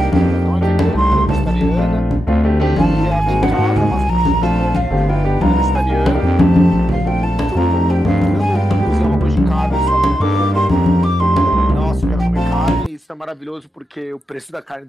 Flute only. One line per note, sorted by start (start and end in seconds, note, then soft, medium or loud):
0.00 0.12 G5 loud
0.14 0.60 G5 medium
0.81 0.95 A5 medium
0.96 1.27 C6 loud
1.29 1.44 A5 loud
1.46 1.92 A5 medium
2.78 3.13 A5 loud
3.12 3.45 G#5 loud
3.43 3.78 F#5 medium
3.77 4.11 G#5 loud
4.09 4.45 A#5 loud
4.43 4.77 A5 loud
4.76 5.11 F5 medium
5.09 5.43 G5 medium
5.42 5.77 A#5 loud
5.75 6.08 G#5 medium
6.07 6.42 G5 medium
6.41 6.90 A5 medium
6.91 7.09 F5 medium
7.07 7.25 G5 loud
7.23 7.59 A5 medium
7.57 7.92 A#5 medium
7.90 8.06 G5 medium
8.06 8.37 F5 medium
8.39 8.57 G#5 loud
8.55 9.05 G5 medium
9.55 9.70 G#5 medium
9.72 9.89 A#5 loud
9.87 10.22 C6 loud
10.21 10.54 D6 loud
10.55 10.70 C6 loud
10.70 11.05 A#5 medium
11.03 11.21 D6 loud
11.20 11.70 C6 loud
12.19 12.25 G5 medium
12.36 12.54 A5 medium
12.52 12.84 A#5 loud